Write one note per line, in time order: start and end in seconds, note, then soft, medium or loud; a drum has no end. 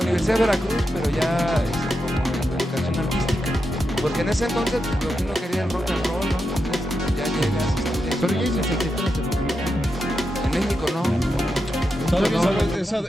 0.00 0.17 F2 medium
0.00 4.28 C3 medium
0.00 4.28 F3 medium
0.00 4.28 G#3 medium
0.00 1.54 F4 medium
0.00 snare medium
0.00 closed hi-hat medium
0.00 closed hi-hat loud
0.00 cabasa medium
0.18 0.69 G#1 loud
0.18 closed hi-hat medium
0.27 closed hi-hat soft
0.27 cabasa soft
0.36 0.45 C4 loud
0.36 0.45 F4 medium
0.36 0.45 G#4 loud
0.36 closed hi-hat medium
0.36 cabasa medium
0.44 snare soft
0.53 snare loud
0.53 closed hi-hat medium
0.61 cabasa soft
0.70 1.55 F1 loud
0.70 0.79 C4 loud
0.70 0.79 F4 medium
0.70 0.79 G#4 loud
0.70 closed hi-hat medium
0.70 open hi-hat medium
0.70 cabasa medium
0.79 kick loud
0.79 snare soft
0.87 closed hi-hat loud
0.87 closed hi-hat medium
0.96 snare soft
0.96 cabasa soft
1.05 kick loud
1.05 closed hi-hat loud
1.05 closed hi-hat medium
1.05 cabasa medium
1.13 snare soft
1.22 snare loud
1.22 closed hi-hat medium
1.30 snare soft
1.30 cabasa soft
1.39 snare medium
1.39 closed hi-hat medium
1.39 closed hi-hat loud
1.39 cabasa medium
1.48 1.57 C4 loud
1.48 1.57 F4 medium
1.48 1.57 G#4 loud
1.56 1.89 F1 loud
1.56 4.29 D#4 loud
1.56 kick loud
1.56 closed hi-hat medium
1.65 snare medium
1.65 cabasa soft
1.73 2.06 C4 loud
1.73 2.06 F4 medium
1.73 2.06 G#4 loud
1.73 closed hi-hat medium
1.73 cabasa medium
1.82 snare soft
1.82 closed hi-hat soft
1.90 2.24 F1 loud
1.90 snare loud
1.90 closed hi-hat medium
1.99 snare soft
1.99 cabasa soft
2.08 2.17 C4 medium
2.08 2.17 F4 medium
2.08 2.17 G#4 loud
2.08 closed hi-hat medium
2.08 cabasa medium
2.17 kick loud
2.25 2.58 C2 loud
2.25 snare medium
2.25 closed hi-hat medium
2.34 snare medium
2.34 cabasa soft
2.42 kick medium
2.42 closed hi-hat medium
2.42 cabasa medium
2.51 closed hi-hat soft
2.60 snare loud
2.60 closed hi-hat medium
2.68 snare medium
2.68 cabasa soft
2.77 2.93 F2 medium
2.77 snare soft
2.77 closed hi-hat medium
2.77 cabasa medium
2.94 3.45 G#1 loud
2.94 closed hi-hat medium
3.02 closed hi-hat soft
3.02 cabasa soft
3.11 3.21 C4 medium
3.11 3.21 F4 medium
3.11 3.21 G#4 loud
3.11 closed hi-hat medium
3.11 cabasa medium
3.20 snare soft
3.28 snare loud
3.28 closed hi-hat medium
3.37 cabasa soft
3.45 4.31 F1 loud
3.45 3.55 C4 medium
3.45 3.55 F4 medium
3.45 3.55 G#4 loud
3.45 closed hi-hat medium
3.45 open hi-hat medium
3.45 cabasa medium
3.55 kick loud
3.55 snare soft
3.63 closed hi-hat medium
3.72 snare soft
3.72 cabasa soft
3.80 kick loud
3.80 closed hi-hat medium
3.80 cabasa medium
3.89 snare soft
3.97 snare loud
3.97 closed hi-hat medium
4.06 4.16 C4 loud
4.06 4.16 F4 medium
4.06 4.16 G#4 loud
4.06 snare soft
4.06 cabasa soft
4.15 snare soft
4.15 closed hi-hat medium
4.15 cabasa medium
4.32 4.65 F#1 loud
4.32 9.80 C#3 medium
4.32 9.80 F#3 medium
4.32 9.80 A#3 medium
4.32 9.80 F#4 medium
4.32 kick loud
4.32 closed hi-hat medium
4.41 snare medium
4.41 cabasa soft
4.49 4.82 C#4 loud
4.49 4.82 F#4 medium
4.49 4.82 A#4 loud
4.49 closed hi-hat medium
4.49 cabasa medium
4.58 snare soft
4.58 closed hi-hat soft
4.67 5.00 F#1 loud
4.67 snare loud
4.67 closed hi-hat medium
4.75 snare soft
4.75 cabasa soft
4.84 4.93 C#4 medium
4.84 4.93 F#4 medium
4.84 4.93 A#4 loud
4.84 closed hi-hat medium
4.84 cabasa medium
4.92 kick loud
5.01 5.34 C#2 loud
5.01 snare medium
5.01 closed hi-hat medium
5.10 snare soft
5.10 cabasa soft
5.18 kick medium
5.18 closed hi-hat medium
5.18 cabasa medium
5.27 closed hi-hat soft
5.35 snare loud
5.35 closed hi-hat medium
5.44 snare soft
5.44 cabasa soft
5.53 5.69 F#2 loud
5.53 snare soft
5.53 closed hi-hat medium
5.53 cabasa medium
5.70 6.20 A#1 loud
5.70 closed hi-hat medium
5.79 closed hi-hat soft
5.79 cabasa soft
5.87 5.97 C#4 medium
5.87 5.97 F#4 medium
5.87 5.97 A#4 loud
5.87 closed hi-hat medium
5.87 cabasa medium
5.96 snare soft
6.04 snare loud
6.04 closed hi-hat medium
6.13 cabasa soft
6.22 7.07 F#1 loud
6.22 6.31 C#4 medium
6.22 6.31 F#4 medium
6.22 6.31 A#4 loud
6.22 closed hi-hat medium
6.22 open hi-hat medium
6.22 cabasa medium
6.30 kick loud
6.30 snare soft
6.39 closed hi-hat medium
6.39 closed hi-hat loud
6.48 snare soft
6.48 cabasa soft
6.56 kick loud
6.56 closed hi-hat medium
6.56 cabasa medium
6.65 snare soft
6.73 snare loud
6.73 closed hi-hat loud
6.73 closed hi-hat medium
6.82 snare soft
6.82 cabasa soft
6.91 snare soft
6.91 closed hi-hat loud
6.91 closed hi-hat medium
6.91 cabasa medium
6.99 7.09 C#4 medium
6.99 7.09 F#4 medium
6.99 7.09 A#4 loud
7.08 7.41 F#1 loud
7.08 kick loud
7.08 closed hi-hat medium
7.17 snare soft
7.17 cabasa soft
7.25 7.58 C#4 loud
7.25 7.58 F#4 medium
7.25 7.58 A#4 loud
7.25 closed hi-hat medium
7.25 cabasa medium
7.34 snare soft
7.34 closed hi-hat soft
7.42 7.76 F#1 loud
7.42 snare loud
7.42 closed hi-hat medium
7.51 snare soft
7.51 cabasa soft
7.59 7.69 C#4 loud
7.59 7.69 F#4 medium
7.59 7.69 A#4 loud
7.59 snare loud
7.59 closed hi-hat medium
7.59 cabasa medium
7.68 kick loud
7.68 snare soft
7.76 8.10 C#2 loud
7.76 snare medium
7.76 closed hi-hat medium
7.85 snare loud
7.85 snare soft
7.85 closed hi-hat medium
7.85 cabasa soft
7.94 kick medium
7.94 snare loud
7.94 closed hi-hat medium
7.94 cabasa medium
8.03 closed hi-hat medium
8.11 snare loud
8.11 closed hi-hat medium
8.20 snare soft
8.20 cabasa soft
8.28 8.45 F#2 medium
8.28 snare soft
8.28 closed hi-hat medium
8.28 cabasa medium
8.46 8.96 A#1 loud
8.46 closed hi-hat medium
8.55 closed hi-hat soft
8.55 cabasa soft
8.63 8.72 C#4 loud
8.63 8.72 F#4 medium
8.63 8.72 A#4 loud
8.63 closed hi-hat medium
8.63 cabasa medium
8.72 snare soft
8.80 snare loud
8.80 closed hi-hat medium
8.80 closed hi-hat loud
8.89 cabasa soft
8.97 9.07 C#4 medium
8.97 9.07 F#4 medium
8.97 9.07 A#4 loud
8.97 closed hi-hat medium
8.97 open hi-hat medium
8.97 cabasa medium
9.06 kick loud
9.06 snare soft
9.15 kick medium
9.15 closed hi-hat medium
9.15 swell medium
9.24 cabasa soft
9.32 9.83 C#2 loud
9.32 kick loud
9.32 closed hi-hat medium
9.32 cabasa medium
9.49 snare loud
9.49 closed hi-hat medium
9.58 9.67 C#4 loud
9.58 9.67 F#4 medium
9.58 9.67 A#4 loud
9.58 snare soft
9.58 cabasa soft
9.67 snare soft
9.67 closed hi-hat loud
9.67 closed hi-hat medium
9.67 high tom medium
9.67 cabasa medium
9.75 mid tom medium
9.84 10.17 F1 loud
9.84 12.75 C3 medium
9.84 12.75 F3 medium
9.84 12.75 G#3 medium
9.84 12.75 F4 medium
9.84 9.96 F4 medium
9.84 kick loud
9.84 closed hi-hat medium
9.84 ride medium
9.92 snare soft
9.92 cabasa soft
10.01 10.34 C4 loud
10.01 10.09 F4 medium
10.01 10.34 F4 medium
10.01 10.34 G#4 loud
10.01 closed hi-hat medium
10.01 closed hi-hat loud
10.01 ride soft
10.01 cabasa medium
10.10 snare soft
10.10 closed hi-hat soft
10.18 10.51 F1 loud
10.18 10.27 F4 medium
10.18 snare loud
10.18 closed hi-hat medium
10.18 ride medium
10.26 snare soft
10.26 cabasa soft
10.36 10.45 C4 medium
10.36 10.45 F4 medium
10.36 10.45 G#4 loud
10.36 10.40 C5 medium
10.36 closed hi-hat loud
10.36 closed hi-hat medium
10.36 ride medium
10.36 cabasa medium
10.44 kick loud
10.53 10.86 C2 loud
10.53 10.61 F4 medium
10.53 snare medium
10.53 closed hi-hat loud
10.53 closed hi-hat medium
10.53 ride medium
10.61 snare medium
10.61 cabasa soft
10.70 10.78 F4 medium
10.70 kick medium
10.70 closed hi-hat medium
10.70 closed hi-hat loud
10.70 ride medium
10.70 cabasa medium
10.79 closed hi-hat soft
10.87 11.00 C5 medium
10.87 snare loud
10.87 closed hi-hat medium
10.87 closed hi-hat loud
10.87 ride medium
10.95 snare medium
10.95 cabasa soft
11.04 11.20 F2 loud
11.04 11.13 F4 medium
11.04 snare medium
11.04 closed hi-hat medium
11.04 closed hi-hat loud
11.04 ride medium
11.04 cabasa medium
11.22 11.72 G#1 loud
11.22 11.34 F4 medium
11.22 closed hi-hat medium
11.22 ride medium
11.30 closed hi-hat soft
11.30 cabasa soft
11.39 11.48 C4 medium
11.39 11.47 F4 medium
11.39 11.48 F4 medium
11.39 11.48 G#4 loud
11.39 closed hi-hat loud
11.39 closed hi-hat medium
11.39 ride soft
11.39 cabasa medium
11.47 snare soft
11.56 11.64 F4 medium
11.56 snare loud
11.56 closed hi-hat medium
11.56 closed hi-hat loud
11.56 ride medium
11.65 cabasa soft
11.73 12.58 F1 loud
11.73 11.83 C4 medium
11.73 11.83 F4 medium
11.73 11.83 G#4 loud
11.73 11.78 C5 medium
11.73 closed hi-hat medium
11.73 open hi-hat medium
11.73 ride medium
11.73 cabasa medium
11.82 kick loud
11.82 snare soft
11.91 11.99 F4 medium
11.91 closed hi-hat medium
11.91 ride medium
11.99 snare soft
11.99 cabasa soft
12.08 12.16 F4 medium
12.08 kick loud
12.08 closed hi-hat medium
12.08 ride medium
12.08 cabasa medium
12.17 snare soft
12.25 12.37 C5 medium
12.25 snare loud
12.25 closed hi-hat medium
12.25 ride medium
12.34 snare soft
12.34 cabasa soft
12.42 12.51 F4 medium
12.42 snare medium
12.42 closed hi-hat medium
12.42 ride medium
12.42 cabasa medium
12.51 12.60 C4 medium
12.51 12.60 F4 medium
12.51 12.60 G#4 loud
12.60 12.75 F1 loud
12.60 12.72 F4 medium
12.60 kick loud
12.60 closed hi-hat medium
12.60 ride medium
12.68 snare medium
12.68 cabasa soft